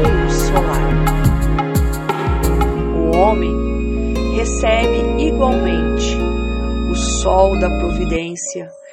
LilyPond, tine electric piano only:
\new Staff \with { instrumentName = "Tine electric piano" } { \time 4/4 \key bes \dorian \tempo 4 = 88 <ees des' f' aes'>2. r8 <ees des' f' aes'>8 | <bes des' f' aes'>2. <bes f' aes' f''>4 | <bes f' aes' des''>2. <aes ees' g' f''>4 | }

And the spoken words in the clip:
luz solar. O homem recebe igualmente o sol da providência